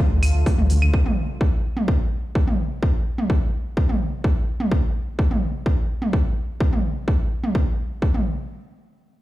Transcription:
0.00 0.90 D3 medium
0.00 0.90 F3 medium
0.00 0.90 A3 medium
0.00 0.90 F4 medium
0.11 0.19 D2 medium
0.23 0.31 D2 loud
0.23 open hi-hat loud
0.23 claves soft
0.35 0.43 D2 medium
0.46 kick loud
0.46 open hi-hat medium
0.58 0.67 D2 medium
0.58 mid tom medium
0.70 0.78 D2 medium
0.70 open hi-hat loud
0.82 0.90 D2 medium
0.82 claves medium
0.94 kick loud
1.06 mid tom medium
1.41 kick loud
1.77 mid tom medium
1.88 kick loud
2.35 kick loud
2.48 mid tom medium
2.83 kick loud
3.18 mid tom medium
3.30 kick loud
3.77 kick loud
3.89 mid tom medium
4.24 kick loud
4.60 mid tom medium
4.71 kick loud
5.19 kick loud
5.31 mid tom medium
5.66 kick loud
6.02 mid tom medium
6.13 kick loud
6.60 kick loud
6.73 mid tom medium
7.08 kick loud
7.44 mid tom medium
7.55 kick loud
8.02 kick loud
8.14 mid tom medium

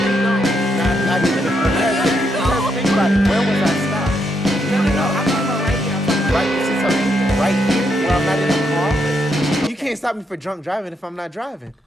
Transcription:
0.00 1.24 C3 medium
0.00 1.26 G3 loud
0.00 1.25 C4 loud
0.06 0.37 G4 loud
0.39 0.47 B4 loud
0.44 0.77 C5 loud
0.44 snare loud
0.44 open hi-hat medium
0.78 0.87 B4 medium
0.84 1.27 G4 loud
0.84 kick loud
0.84 open hi-hat medium
1.24 1.44 C3 medium
1.24 1.48 G3 medium
1.24 snare loud
1.24 open hi-hat medium
1.28 1.46 C4 medium
1.28 1.37 F#4 medium
1.46 2.84 C3 loud
1.46 2.87 G3 loud
1.46 2.88 C4 loud
1.46 1.88 E4 loud
1.65 kick loud
1.65 open hi-hat medium
1.89 2.25 E4 medium
2.05 snare loud
2.05 open hi-hat medium
2.44 kick loud
2.44 open hi-hat medium
2.85 3.05 C3 medium
2.85 3.28 G3 medium
2.85 3.29 G4 medium
2.85 snare loud
2.85 open hi-hat medium
2.89 3.07 C4 medium
3.16 kick medium
3.25 4.67 G2 medium
3.25 4.67 D3 loud
3.25 4.68 G3 loud
3.25 3.58 B4 loud
3.25 kick loud
3.25 crash loud
3.54 3.66 C#5 medium
3.65 3.97 D5 loud
3.65 snare loud
3.65 open hi-hat medium
3.96 4.15 C#5 medium
4.06 kick loud
4.06 open hi-hat medium
4.45 4.89 B4 loud
4.45 snare loud
4.45 open hi-hat medium
4.69 4.86 G2 medium
4.69 4.88 D3 medium
4.69 4.90 G3 medium
4.87 6.28 G2 medium
4.87 6.29 D3 medium
4.87 6.29 G3 loud
4.87 5.19 C#5 loud
4.87 kick loud
4.87 open hi-hat medium
5.17 5.28 D5 loud
5.26 5.60 E5 loud
5.26 snare loud
5.26 open hi-hat medium
5.60 5.78 D5 medium
5.67 kick loud
5.67 open hi-hat medium
6.08 6.30 G4 medium
6.08 snare loud
6.08 open hi-hat medium
6.29 7.68 C3 loud
6.29 7.70 G3 loud
6.29 7.71 C4 loud
6.29 6.82 B4 loud
6.29 kick loud
6.29 crash loud
6.80 7.08 C5 loud
6.89 snare loud
6.89 open hi-hat medium
7.09 7.30 C5 loud
7.29 7.87 B4 loud
7.29 kick loud
7.29 open hi-hat medium
7.69 7.89 C3 medium
7.69 7.89 G3 medium
7.69 7.91 C4 medium
7.69 snare loud
7.69 open hi-hat medium
7.90 9.28 A4 medium
8.09 9.50 D3 medium
8.09 9.51 A3 medium
8.09 9.50 D4 medium
8.09 kick loud
8.09 open hi-hat medium
8.49 snare loud
8.49 open hi-hat medium
8.91 kick loud
8.91 open hi-hat medium
9.31 snare medium
9.42 snare medium
9.51 9.67 D3 medium
9.51 9.67 A3 medium
9.51 9.67 D4 medium
9.51 snare loud
9.63 snare medium

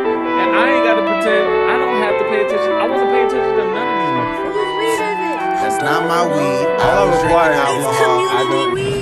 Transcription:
0.04 0.47 B2 medium
0.04 1.27 E4 medium
0.04 0.12 A4 medium
0.25 0.47 B4 medium
0.45 0.86 A2 medium
0.45 0.65 C5 medium
0.66 1.08 D5 medium
0.86 1.26 G2 medium
1.07 1.28 E5 medium
1.27 1.69 F#2 medium
1.27 2.11 F#4 medium
1.27 1.47 D5 medium
1.48 1.87 A4 medium
1.68 2.11 D3 medium
1.88 2.08 B4 medium
2.09 2.50 C3 medium
2.09 2.32 A4 medium
2.09 2.51 C5 medium
2.31 2.50 G4 medium
2.50 2.92 A2 medium
2.50 2.72 F#4 medium
2.50 2.90 D5 medium
2.71 2.91 E4 medium
2.91 3.31 B2 medium
2.91 3.31 G4 medium
2.91 3.00 G4 medium
3.12 3.35 A4 medium
3.32 3.72 C3 medium
3.32 3.55 G4 medium
3.32 3.74 A4 medium
3.54 3.76 F#4 medium
3.72 4.14 D3 medium
3.72 4.17 E4 medium
3.72 4.56 B4 medium
4.14 4.55 E3 medium
4.14 4.38 D4 medium
4.37 4.57 G4 medium
4.56 4.99 D#3 medium
4.56 4.66 F#4 medium
4.56 4.99 B5 medium
4.78 4.98 E4 medium
4.97 5.39 F#3 medium
4.97 5.06 D#4 medium
4.97 5.40 A5 medium
5.19 5.41 E4 medium
5.38 5.81 E3 medium
5.38 5.59 F#4 medium
5.38 5.81 G5 medium
5.60 5.80 G4 soft
5.79 6.22 D#3 medium
5.79 6.04 A4 medium
5.79 6.20 F#5 medium
6.02 7.84 B4 medium
6.20 6.61 G3 medium
6.20 6.63 D5 medium
6.62 7.02 F#3 medium
6.62 6.82 E5 medium
6.82 7.02 F#5 medium
7.03 7.43 E3 medium
7.03 7.25 G5 medium
7.24 7.64 A5 medium
7.43 7.83 D3 medium
7.65 7.73 B5 medium
7.84 8.24 C#3 medium
7.84 8.24 A4 medium
7.84 8.75 C#6 medium
8.25 8.65 C#3 medium
8.25 8.45 G4 medium
8.45 8.65 E4 medium
8.66 8.75 B2 medium
8.66 8.74 F#4 medium

